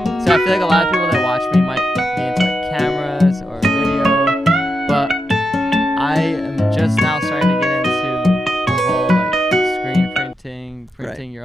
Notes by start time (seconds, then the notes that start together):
Already playing: F#4
0.06 A#3
0.27 B2 F#4 B4
0.49 D#4
0.70 F#3 A#4
0.94 C#5
1.12 B2 F#4 D#5
1.54 F#3
1.77 D#5
1.95 B2 B4 F#5
2.17 D#4
2.37 F#3 F#5
2.79 B2 F#4
3.20 F#3
3.62 A2 A3 C#4 E4 A4 D#5
3.85 C#4
4.05 A3 C#5
4.27 E5
4.46 E3 E4 F#5
4.89 A3
4.97 E5
5.10 F#5
5.30 A2 A4 A5
5.53 C#4
5.72 A3 A5
6.16 E3 E4
6.58 G#2
6.79 A2
6.99 B2 B4 C#5
7.22 D#4
7.41 F#3 B4
7.62 C#5
7.84 B2 F#4 D#5
8.25 F#3
8.47 D#5
8.67 B2 G#4 C#5
8.78 B4
8.89 D#4
9.09 F#3 B4
9.33 D#5
9.51 B2 F#4 F#5
9.95 F#3
10.16 F#5